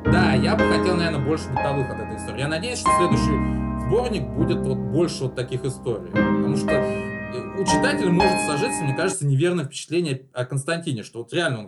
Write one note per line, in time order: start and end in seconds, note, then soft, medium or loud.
0.00 0.06 C3 soft
0.00 3.12 F3 soft
0.00 0.07 D#4 medium
0.00 3.12 F4 soft
0.00 0.60 G#4 soft
0.00 0.05 A#4 medium
0.00 0.21 C5 soft
0.00 3.12 D5 soft
0.05 3.10 F2 medium
0.05 3.09 C3 soft
0.05 3.11 G#3 soft
0.05 0.58 D#4 medium
0.05 0.54 A#4 medium
0.59 2.07 D#4 medium
0.59 2.07 G#4 medium
0.59 1.30 C5 loud
1.56 3.07 C5 soft
1.56 2.86 D#5 medium
1.56 2.89 G#5 medium
2.86 5.35 D#5 medium
2.86 5.35 G5 medium
2.86 5.34 C6 loud
3.10 6.15 C2 soft
3.10 4.36 C3 soft
3.10 6.16 A#3 soft
3.10 6.16 D#4 medium
4.38 6.14 C3 soft
4.38 6.15 G3 soft
4.38 6.16 C4 medium
6.13 9.13 G#2 medium
6.13 9.13 D#3 soft
6.13 7.65 G3 soft
6.13 6.27 C5 medium
6.18 9.13 C4 medium
6.18 7.65 D#4 medium
6.18 6.68 G4 medium
6.68 8.17 G4 medium
6.68 8.17 C5 medium
6.68 7.68 D#5 medium
7.67 9.13 D3 soft
7.67 9.13 G3 soft
7.67 8.21 D#5 medium
7.67 9.13 G5 medium
7.67 7.80 A#5 medium
8.20 9.13 C5 medium
8.20 9.13 D#5 medium
8.20 9.13 G#5 loud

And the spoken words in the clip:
Да, я бы хотел, наверное, больше бытовых от этой истории. Я надеюсь, что следующий сборник будет вот больше вот таких историй. Потому что э, у читателя может сложиться, мне кажется, неверное впечатление о Константине, что вот реально он